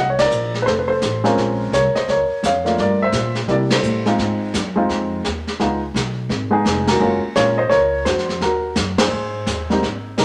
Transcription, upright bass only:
0.00 0.30 C2 medium
0.30 0.65 A#1 medium
0.66 1.00 F1 medium
1.02 1.36 A1 medium
1.37 1.71 A#1 medium
1.72 1.93 C2 medium
1.95 muted upright bass stroke soft
2.08 2.28 C#2 medium
2.29 muted upright bass stroke soft
2.43 2.77 F2 medium
2.77 3.12 G2 medium
3.12 3.47 A#2 medium
3.48 3.82 C3 medium
3.82 4.17 A2 medium
4.18 4.52 G#2 medium
4.54 4.88 F#2 medium
4.89 5.23 F2 medium
5.25 5.59 D#2 medium
5.60 5.94 C#2 medium
5.94 6.29 B1 medium
6.29 6.64 G#1 medium
6.65 6.99 F1 medium
7.00 7.21 F#1 medium
7.36 7.70 A#1 medium
7.70 8.04 C#2 medium
8.05 8.40 F2 medium
8.41 8.75 D#2 medium
8.76 9.10 F#2 medium
9.11 9.45 G#2 medium
9.46 9.81 D#2 medium
9.82 10.16 G#1 medium
10.18 10.24 C2 medium

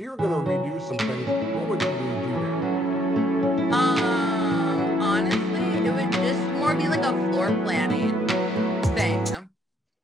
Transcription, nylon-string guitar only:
0.19 0.44 E3 medium
0.46 0.60 F#3 medium
0.99 1.14 A3 medium
1.27 1.40 C#4 medium
1.41 1.52 E4 medium
1.54 1.80 E3 medium
1.81 1.95 F#3 medium
2.35 2.61 E3 medium
2.62 2.76 F#3 medium
3.16 3.30 A3 medium
3.43 3.56 C#4 medium
3.58 3.69 E4 medium
3.70 3.96 E3 medium
3.97 4.11 F#3 medium
4.51 4.77 E3 medium
4.78 4.92 F#3 medium
5.32 5.46 A3 medium
5.59 5.72 B3 medium
5.73 5.85 E4 medium
5.86 6.12 E3 medium
6.13 6.27 F#3 medium
6.67 6.93 E3 medium
6.94 7.08 F#3 medium
7.48 7.62 A3 medium
7.75 7.89 B3 medium
7.90 8.01 E4 medium
8.02 8.15 A3 medium
8.29 8.43 F#3 medium
8.56 8.70 A3 medium
8.83 9.09 E3 medium
9.10 9.24 F#3 medium

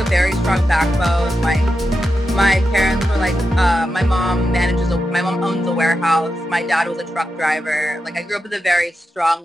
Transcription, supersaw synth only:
0.44 0.56 F3 medium
0.44 0.56 A#3 medium
0.44 0.56 D4 medium
0.44 0.56 A#4 medium
0.81 0.93 F3 medium
0.81 0.93 A#3 medium
0.81 0.93 D4 medium
0.81 0.93 D5 medium
1.18 1.29 F3 medium
1.18 1.29 A#3 medium
1.18 1.29 D4 medium
1.18 1.29 A#4 medium
1.55 1.67 G3 loud
1.55 1.67 A#3 loud
1.55 1.67 D#4 medium
1.55 1.67 A#4 loud
1.92 2.03 G3 loud
1.92 2.03 A#3 medium
1.92 2.03 D#4 medium
1.92 2.03 D#5 loud
2.41 2.52 G3 medium
2.41 2.52 A#3 medium
2.41 2.52 D#4 medium
2.41 2.52 A#4 medium
2.78 2.90 G3 medium
2.78 2.90 A#3 medium
2.78 2.90 D#4 medium
2.78 2.90 D#5 loud
3.15 3.26 G3 medium
3.15 3.26 A#3 medium
3.15 3.26 D#4 medium
3.15 3.26 A#4 medium
3.51 3.65 F3 medium
3.51 3.65 A#3 medium
3.51 3.65 D4 medium
3.51 3.65 A#4 loud
4.01 8.21 F3 medium
4.01 8.21 A#3 medium
4.01 8.21 D4 medium
4.01 8.21 A#4 medium

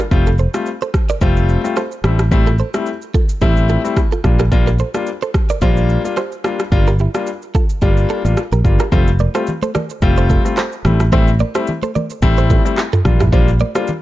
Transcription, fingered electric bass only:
0.11 0.46 F1 loud
1.21 1.56 F1 loud
2.04 2.61 A1 medium
3.42 3.76 A1 loud
4.24 4.81 A#1 medium
5.62 5.96 A#1 loud
6.72 7.06 G1 loud
7.82 8.04 G1 loud
8.25 8.35 A1 medium
8.52 8.62 A#1 medium
8.65 8.77 G1 medium
8.92 9.27 F1 loud
10.02 10.37 F1 loud
10.85 11.41 A1 medium
12.22 12.57 A1 loud
13.05 13.62 A#1 loud

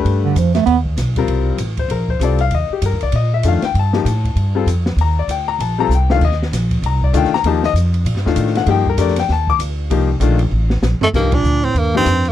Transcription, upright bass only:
0.05 0.35 G2 medium
0.35 0.65 F2 medium
0.66 0.96 D#2 medium
0.97 1.27 B1 medium
1.27 1.57 C2 medium
1.58 1.88 A1 medium
1.89 2.19 A#1 medium
2.19 2.50 C2 medium
2.51 2.68 D#2 medium
2.70 muted upright bass stroke soft
2.82 2.93 G2 medium
2.92 3.02 D#2 medium
3.03 3.12 C2 medium
3.13 3.43 A#2 medium
3.44 3.61 F2 medium
3.62 muted upright bass stroke soft
3.74 4.04 G2 medium
4.05 4.35 A2 medium
4.35 4.66 G2 medium
4.66 4.96 F2 medium
4.97 5.27 D#2 medium
5.28 5.58 D2 medium
5.59 5.88 A#1 medium
5.89 6.20 C2 medium
6.21 6.51 D#2 medium
6.52 6.82 A#1 medium
6.82 7.12 C2 medium
7.13 7.31 D2 medium
7.31 muted upright bass stroke soft
7.44 7.73 D#2 medium
7.73 8.04 F2 medium
8.05 8.14 A#2 medium
8.14 8.25 G2 medium
8.26 8.36 D#2 medium
8.36 8.66 A2 medium
8.67 8.96 G2 medium
8.97 9.27 F2 medium
9.29 9.58 D#2 medium
9.59 9.89 D2 medium
9.90 10.19 C2 medium
10.20 10.50 A#1 medium
10.51 10.82 A1 medium
10.82 11.00 A#1 medium
11.13 11.43 C2 medium
11.43 11.74 D2 medium
11.74 12.05 D#2 medium
12.06 12.32 F2 medium

